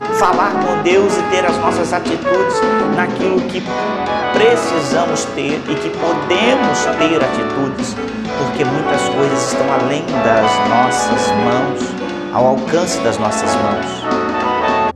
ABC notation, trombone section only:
X:1
M:4/4
L:1/8
Q:"Swing" 1/4=209
K:Bmix
V:1 name="Trombone section"
z8 | z8 | z8 | [K:E] z [=D,G,B,]2 [B,=DF] [B,,D,G,] [B,DF]2 [G,B,E] |
[E,=G,C] [E,G,C]4 z3 | z [=D,G,B,]2 [B,=DF] [B,,D,G,] [B,DF]2 [G,B,E] | E [F,A,=D]4 z3 | z [E,=G,B,]2 F [CE=G] [G,CF]2 [G,CE] |
[E,=G,C] [E,G,C]4 z [C,E,A,]2 | [=D,G,B,]2 [B,=DF]2 [B,,D,G,] [B,,D,G,]2 [B,DF]- | [B,=DF] z6 z | z [E,A,C]2 G, [C,E,A,] [C,E,G,]2 [A,CF] |
z [F,A,D]2 [D,F,A,] [D,F,B,] [D,F,A,]2 G, |]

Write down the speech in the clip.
falar com Deus e ter as nossas atitudes naquilo que precisamos ter e que podemos ter atitudes, porque muitas coisas estão além das nossas mãos, ao alcance das nossas mãos.